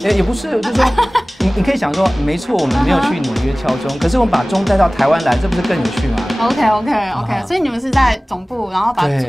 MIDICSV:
0, 0, Header, 1, 3, 480
1, 0, Start_track
1, 0, Key_signature, -3, "minor"
1, 0, Tempo, 652174
1, 77, Time_signature, 4, 2, 24, 8
1, 5993, End_track
2, 0, Start_track
2, 0, Title_t, "Wobble bass"
2, 0, Program_c, 0, 39
2, 0, Note_on_c, 0, 36, 95
2, 204, Note_off_c, 0, 36, 0
2, 230, Note_on_c, 0, 36, 95
2, 684, Note_off_c, 0, 36, 0
2, 710, Note_on_c, 0, 36, 93
2, 783, Note_off_c, 0, 36, 0
2, 1037, Note_on_c, 0, 39, 97
2, 1262, Note_off_c, 0, 39, 0
2, 1756, Note_on_c, 0, 39, 93
2, 1883, Note_off_c, 0, 39, 0
2, 1910, Note_on_c, 0, 39, 94
2, 1983, Note_off_c, 0, 39, 0
2, 1998, Note_on_c, 0, 31, 97
2, 2124, Note_off_c, 0, 31, 0
2, 2149, Note_on_c, 0, 31, 98
2, 2364, Note_off_c, 0, 31, 0
2, 2387, Note_on_c, 0, 38, 94
2, 2843, Note_off_c, 0, 38, 0
2, 3107, Note_on_c, 0, 34, 98
2, 3182, Note_off_c, 0, 34, 0
2, 3197, Note_on_c, 0, 31, 102
2, 3663, Note_off_c, 0, 31, 0
2, 3676, Note_on_c, 0, 34, 88
2, 3803, Note_off_c, 0, 34, 0
2, 3828, Note_on_c, 0, 31, 98
2, 4044, Note_off_c, 0, 31, 0
2, 4067, Note_on_c, 0, 43, 99
2, 4523, Note_off_c, 0, 43, 0
2, 4548, Note_on_c, 0, 31, 97
2, 4623, Note_off_c, 0, 31, 0
2, 4637, Note_on_c, 0, 29, 98
2, 4877, Note_off_c, 0, 29, 0
2, 5836, Note_on_c, 0, 36, 98
2, 5963, Note_off_c, 0, 36, 0
2, 5993, End_track
3, 0, Start_track
3, 0, Title_t, "Drums"
3, 75, Note_on_c, 9, 38, 54
3, 75, Note_on_c, 9, 42, 65
3, 76, Note_on_c, 9, 36, 93
3, 148, Note_off_c, 9, 38, 0
3, 148, Note_off_c, 9, 42, 0
3, 150, Note_off_c, 9, 36, 0
3, 464, Note_on_c, 9, 42, 51
3, 538, Note_off_c, 9, 42, 0
3, 553, Note_on_c, 9, 38, 59
3, 553, Note_on_c, 9, 42, 64
3, 556, Note_on_c, 9, 36, 92
3, 627, Note_off_c, 9, 38, 0
3, 627, Note_off_c, 9, 42, 0
3, 630, Note_off_c, 9, 36, 0
3, 946, Note_on_c, 9, 42, 50
3, 1019, Note_off_c, 9, 42, 0
3, 1034, Note_on_c, 9, 38, 64
3, 1034, Note_on_c, 9, 42, 69
3, 1036, Note_on_c, 9, 36, 93
3, 1107, Note_off_c, 9, 38, 0
3, 1107, Note_off_c, 9, 42, 0
3, 1110, Note_off_c, 9, 36, 0
3, 1426, Note_on_c, 9, 37, 39
3, 1426, Note_on_c, 9, 42, 53
3, 1499, Note_off_c, 9, 37, 0
3, 1499, Note_off_c, 9, 42, 0
3, 1514, Note_on_c, 9, 38, 64
3, 1514, Note_on_c, 9, 42, 66
3, 1517, Note_on_c, 9, 36, 92
3, 1587, Note_off_c, 9, 38, 0
3, 1587, Note_off_c, 9, 42, 0
3, 1590, Note_off_c, 9, 36, 0
3, 1904, Note_on_c, 9, 42, 54
3, 1978, Note_off_c, 9, 42, 0
3, 1993, Note_on_c, 9, 38, 70
3, 1993, Note_on_c, 9, 42, 66
3, 1996, Note_on_c, 9, 36, 95
3, 2067, Note_off_c, 9, 38, 0
3, 2067, Note_off_c, 9, 42, 0
3, 2070, Note_off_c, 9, 36, 0
3, 2233, Note_on_c, 9, 38, 70
3, 2306, Note_off_c, 9, 38, 0
3, 2385, Note_on_c, 9, 42, 54
3, 2459, Note_off_c, 9, 42, 0
3, 2474, Note_on_c, 9, 38, 75
3, 2474, Note_on_c, 9, 42, 64
3, 2476, Note_on_c, 9, 36, 90
3, 2548, Note_off_c, 9, 38, 0
3, 2548, Note_off_c, 9, 42, 0
3, 2550, Note_off_c, 9, 36, 0
3, 2713, Note_on_c, 9, 38, 79
3, 2787, Note_off_c, 9, 38, 0
3, 2866, Note_on_c, 9, 42, 50
3, 2939, Note_off_c, 9, 42, 0
3, 2956, Note_on_c, 9, 38, 81
3, 2956, Note_on_c, 9, 42, 68
3, 2957, Note_on_c, 9, 36, 97
3, 3029, Note_off_c, 9, 38, 0
3, 3029, Note_off_c, 9, 42, 0
3, 3030, Note_off_c, 9, 36, 0
3, 3196, Note_on_c, 9, 38, 82
3, 3270, Note_off_c, 9, 38, 0
3, 3348, Note_on_c, 9, 42, 53
3, 3422, Note_off_c, 9, 42, 0
3, 3435, Note_on_c, 9, 38, 83
3, 3435, Note_on_c, 9, 42, 66
3, 3437, Note_on_c, 9, 36, 99
3, 3509, Note_off_c, 9, 38, 0
3, 3509, Note_off_c, 9, 42, 0
3, 3510, Note_off_c, 9, 36, 0
3, 3674, Note_on_c, 9, 38, 87
3, 3748, Note_off_c, 9, 38, 0
3, 3826, Note_on_c, 9, 42, 53
3, 3899, Note_off_c, 9, 42, 0
3, 3915, Note_on_c, 9, 38, 89
3, 3915, Note_on_c, 9, 42, 64
3, 3917, Note_on_c, 9, 36, 98
3, 3989, Note_off_c, 9, 38, 0
3, 3989, Note_off_c, 9, 42, 0
3, 3990, Note_off_c, 9, 36, 0
3, 4065, Note_on_c, 9, 38, 80
3, 4139, Note_off_c, 9, 38, 0
3, 4154, Note_on_c, 9, 38, 94
3, 4228, Note_off_c, 9, 38, 0
3, 4307, Note_on_c, 9, 38, 84
3, 4307, Note_on_c, 9, 42, 52
3, 4381, Note_off_c, 9, 38, 0
3, 4381, Note_off_c, 9, 42, 0
3, 4395, Note_on_c, 9, 38, 95
3, 4395, Note_on_c, 9, 42, 62
3, 4397, Note_on_c, 9, 36, 97
3, 4469, Note_off_c, 9, 38, 0
3, 4469, Note_off_c, 9, 42, 0
3, 4470, Note_off_c, 9, 36, 0
3, 4547, Note_on_c, 9, 38, 84
3, 4620, Note_off_c, 9, 38, 0
3, 4636, Note_on_c, 9, 38, 97
3, 4710, Note_off_c, 9, 38, 0
3, 4786, Note_on_c, 9, 38, 80
3, 4786, Note_on_c, 9, 42, 51
3, 4860, Note_off_c, 9, 38, 0
3, 4860, Note_off_c, 9, 42, 0
3, 5836, Note_on_c, 9, 36, 115
3, 5837, Note_on_c, 9, 42, 80
3, 5837, Note_on_c, 9, 49, 96
3, 5910, Note_off_c, 9, 36, 0
3, 5911, Note_off_c, 9, 42, 0
3, 5911, Note_off_c, 9, 49, 0
3, 5993, End_track
0, 0, End_of_file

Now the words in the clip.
也也不是，就是。说，你你可以想说，没错，我们没有去纽约敲钟，可是我们把钟带到台湾来，这不是更有趣吗？OK OK OK，所以你们是在总部，然后把